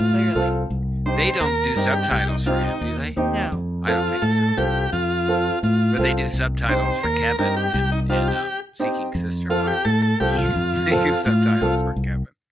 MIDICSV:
0, 0, Header, 1, 4, 480
1, 0, Start_track
1, 0, Tempo, 351700
1, 961, Time_signature, 4, 2, 24, 8
1, 16734, End_track
2, 0, Start_track
2, 0, Title_t, "Transistor combo organ"
2, 0, Program_c, 0, 18
2, 0, Note_on_c, 0, 65, 70
2, 665, Note_off_c, 0, 65, 0
2, 1445, Note_on_c, 0, 72, 85
2, 1916, Note_on_c, 0, 70, 96
2, 1939, Note_off_c, 0, 72, 0
2, 2379, Note_off_c, 0, 70, 0
2, 2395, Note_on_c, 0, 70, 76
2, 2638, Note_on_c, 0, 67, 87
2, 2647, Note_off_c, 0, 70, 0
2, 2864, Note_off_c, 0, 67, 0
2, 2881, Note_on_c, 0, 67, 78
2, 3106, Note_off_c, 0, 67, 0
2, 3122, Note_on_c, 0, 63, 65
2, 3230, Note_off_c, 0, 63, 0
2, 3361, Note_on_c, 0, 65, 78
2, 3586, Note_off_c, 0, 65, 0
2, 3602, Note_on_c, 0, 63, 66
2, 4050, Note_off_c, 0, 63, 0
2, 5285, Note_on_c, 0, 65, 84
2, 5758, Note_on_c, 0, 69, 91
2, 5780, Note_off_c, 0, 65, 0
2, 6243, Note_on_c, 0, 67, 78
2, 6257, Note_off_c, 0, 69, 0
2, 6691, Note_off_c, 0, 67, 0
2, 6723, Note_on_c, 0, 65, 86
2, 7630, Note_off_c, 0, 65, 0
2, 7693, Note_on_c, 0, 65, 69
2, 8360, Note_off_c, 0, 65, 0
2, 9129, Note_on_c, 0, 72, 99
2, 9599, Note_on_c, 0, 70, 81
2, 9622, Note_off_c, 0, 72, 0
2, 10049, Note_off_c, 0, 70, 0
2, 10081, Note_on_c, 0, 70, 94
2, 10307, Note_off_c, 0, 70, 0
2, 10325, Note_on_c, 0, 67, 85
2, 10545, Note_off_c, 0, 67, 0
2, 10561, Note_on_c, 0, 67, 88
2, 10787, Note_off_c, 0, 67, 0
2, 10809, Note_on_c, 0, 63, 79
2, 10916, Note_off_c, 0, 63, 0
2, 11050, Note_on_c, 0, 65, 77
2, 11296, Note_off_c, 0, 65, 0
2, 11299, Note_on_c, 0, 67, 70
2, 11740, Note_off_c, 0, 67, 0
2, 12969, Note_on_c, 0, 65, 88
2, 13191, Note_off_c, 0, 65, 0
2, 13204, Note_on_c, 0, 67, 90
2, 13440, Note_on_c, 0, 69, 96
2, 13452, Note_off_c, 0, 67, 0
2, 13662, Note_off_c, 0, 69, 0
2, 13678, Note_on_c, 0, 69, 83
2, 13905, Note_off_c, 0, 69, 0
2, 13922, Note_on_c, 0, 67, 83
2, 14147, Note_off_c, 0, 67, 0
2, 14167, Note_on_c, 0, 65, 80
2, 15311, Note_off_c, 0, 65, 0
2, 15365, Note_on_c, 0, 65, 69
2, 16034, Note_off_c, 0, 65, 0
2, 16734, End_track
3, 0, Start_track
3, 0, Title_t, "Upright piano"
3, 0, Program_c, 1, 0
3, 477, Note_on_c, 1, 60, 71
3, 482, Note_on_c, 1, 65, 67
3, 482, Note_on_c, 1, 69, 81
3, 815, Note_off_c, 1, 60, 0
3, 818, Note_off_c, 1, 65, 0
3, 818, Note_off_c, 1, 69, 0
3, 1440, Note_on_c, 1, 60, 69
3, 1447, Note_on_c, 1, 63, 60
3, 1454, Note_on_c, 1, 67, 75
3, 1778, Note_off_c, 1, 60, 0
3, 1781, Note_off_c, 1, 63, 0
3, 1784, Note_off_c, 1, 67, 0
3, 2401, Note_on_c, 1, 60, 61
3, 2406, Note_on_c, 1, 63, 67
3, 2415, Note_on_c, 1, 67, 77
3, 2739, Note_off_c, 1, 60, 0
3, 2741, Note_off_c, 1, 63, 0
3, 2746, Note_off_c, 1, 67, 0
3, 3357, Note_on_c, 1, 60, 69
3, 3364, Note_on_c, 1, 63, 66
3, 3368, Note_on_c, 1, 67, 74
3, 3697, Note_off_c, 1, 60, 0
3, 3701, Note_off_c, 1, 63, 0
3, 3702, Note_off_c, 1, 67, 0
3, 4318, Note_on_c, 1, 60, 83
3, 4326, Note_on_c, 1, 63, 76
3, 4332, Note_on_c, 1, 67, 88
3, 4658, Note_off_c, 1, 60, 0
3, 4662, Note_off_c, 1, 63, 0
3, 4665, Note_off_c, 1, 67, 0
3, 5279, Note_on_c, 1, 60, 66
3, 5288, Note_on_c, 1, 65, 63
3, 5292, Note_on_c, 1, 69, 80
3, 5618, Note_off_c, 1, 60, 0
3, 5623, Note_off_c, 1, 65, 0
3, 5625, Note_off_c, 1, 69, 0
3, 6237, Note_on_c, 1, 60, 67
3, 6243, Note_on_c, 1, 65, 60
3, 6249, Note_on_c, 1, 69, 70
3, 6578, Note_off_c, 1, 60, 0
3, 6581, Note_off_c, 1, 65, 0
3, 6584, Note_off_c, 1, 69, 0
3, 7201, Note_on_c, 1, 60, 72
3, 7208, Note_on_c, 1, 65, 67
3, 7212, Note_on_c, 1, 69, 76
3, 7540, Note_off_c, 1, 60, 0
3, 7543, Note_off_c, 1, 65, 0
3, 7545, Note_off_c, 1, 69, 0
3, 8159, Note_on_c, 1, 60, 72
3, 8164, Note_on_c, 1, 65, 63
3, 8174, Note_on_c, 1, 69, 69
3, 8499, Note_off_c, 1, 60, 0
3, 8502, Note_off_c, 1, 65, 0
3, 8507, Note_off_c, 1, 69, 0
3, 9127, Note_on_c, 1, 60, 74
3, 9130, Note_on_c, 1, 63, 64
3, 9134, Note_on_c, 1, 67, 78
3, 9463, Note_off_c, 1, 60, 0
3, 9464, Note_off_c, 1, 63, 0
3, 9467, Note_off_c, 1, 67, 0
3, 10073, Note_on_c, 1, 60, 70
3, 10081, Note_on_c, 1, 63, 68
3, 10084, Note_on_c, 1, 67, 74
3, 10416, Note_off_c, 1, 60, 0
3, 10420, Note_off_c, 1, 63, 0
3, 10422, Note_off_c, 1, 67, 0
3, 11044, Note_on_c, 1, 60, 73
3, 11049, Note_on_c, 1, 63, 63
3, 11054, Note_on_c, 1, 67, 78
3, 11381, Note_off_c, 1, 60, 0
3, 11384, Note_off_c, 1, 63, 0
3, 11386, Note_off_c, 1, 67, 0
3, 12002, Note_on_c, 1, 60, 84
3, 12008, Note_on_c, 1, 63, 71
3, 12014, Note_on_c, 1, 67, 84
3, 12341, Note_off_c, 1, 60, 0
3, 12344, Note_off_c, 1, 63, 0
3, 12346, Note_off_c, 1, 67, 0
3, 12955, Note_on_c, 1, 60, 70
3, 12961, Note_on_c, 1, 65, 65
3, 12967, Note_on_c, 1, 69, 80
3, 13297, Note_off_c, 1, 60, 0
3, 13299, Note_off_c, 1, 65, 0
3, 13303, Note_off_c, 1, 69, 0
3, 13923, Note_on_c, 1, 60, 64
3, 13927, Note_on_c, 1, 65, 60
3, 13937, Note_on_c, 1, 69, 76
3, 14260, Note_off_c, 1, 60, 0
3, 14262, Note_off_c, 1, 65, 0
3, 14267, Note_off_c, 1, 69, 0
3, 14883, Note_on_c, 1, 60, 82
3, 14891, Note_on_c, 1, 65, 76
3, 14893, Note_on_c, 1, 69, 91
3, 15220, Note_off_c, 1, 60, 0
3, 15224, Note_off_c, 1, 65, 0
3, 15225, Note_off_c, 1, 69, 0
3, 15845, Note_on_c, 1, 60, 71
3, 15847, Note_on_c, 1, 65, 67
3, 15857, Note_on_c, 1, 69, 82
3, 16181, Note_off_c, 1, 60, 0
3, 16181, Note_off_c, 1, 65, 0
3, 16187, Note_off_c, 1, 69, 0
3, 16734, End_track
4, 0, Start_track
4, 0, Title_t, "Fingered electric bass"
4, 0, Program_c, 2, 33
4, 0, Note_on_c, 2, 45, 86
4, 383, Note_off_c, 2, 45, 0
4, 478, Note_on_c, 2, 36, 82
4, 864, Note_off_c, 2, 36, 0
4, 960, Note_on_c, 2, 36, 87
4, 1730, Note_off_c, 2, 36, 0
4, 1921, Note_on_c, 2, 39, 79
4, 2306, Note_off_c, 2, 39, 0
4, 2400, Note_on_c, 2, 43, 86
4, 2786, Note_off_c, 2, 43, 0
4, 2881, Note_on_c, 2, 36, 95
4, 3651, Note_off_c, 2, 36, 0
4, 3839, Note_on_c, 2, 39, 79
4, 4225, Note_off_c, 2, 39, 0
4, 4324, Note_on_c, 2, 39, 77
4, 4709, Note_off_c, 2, 39, 0
4, 4804, Note_on_c, 2, 41, 96
4, 5573, Note_off_c, 2, 41, 0
4, 5762, Note_on_c, 2, 45, 85
4, 6148, Note_off_c, 2, 45, 0
4, 6248, Note_on_c, 2, 36, 84
4, 6631, Note_off_c, 2, 36, 0
4, 6725, Note_on_c, 2, 41, 89
4, 7494, Note_off_c, 2, 41, 0
4, 7682, Note_on_c, 2, 45, 93
4, 8068, Note_off_c, 2, 45, 0
4, 8164, Note_on_c, 2, 36, 77
4, 8549, Note_off_c, 2, 36, 0
4, 8644, Note_on_c, 2, 36, 96
4, 9413, Note_off_c, 2, 36, 0
4, 9611, Note_on_c, 2, 39, 99
4, 9993, Note_off_c, 2, 39, 0
4, 10091, Note_on_c, 2, 43, 76
4, 10473, Note_off_c, 2, 43, 0
4, 10567, Note_on_c, 2, 36, 104
4, 11335, Note_off_c, 2, 36, 0
4, 12484, Note_on_c, 2, 41, 98
4, 13253, Note_off_c, 2, 41, 0
4, 13445, Note_on_c, 2, 45, 89
4, 13829, Note_off_c, 2, 45, 0
4, 13929, Note_on_c, 2, 36, 75
4, 14312, Note_off_c, 2, 36, 0
4, 14407, Note_on_c, 2, 41, 98
4, 15174, Note_off_c, 2, 41, 0
4, 15367, Note_on_c, 2, 45, 102
4, 15750, Note_off_c, 2, 45, 0
4, 15849, Note_on_c, 2, 36, 86
4, 16231, Note_off_c, 2, 36, 0
4, 16327, Note_on_c, 2, 36, 94
4, 16734, Note_off_c, 2, 36, 0
4, 16734, End_track
0, 0, End_of_file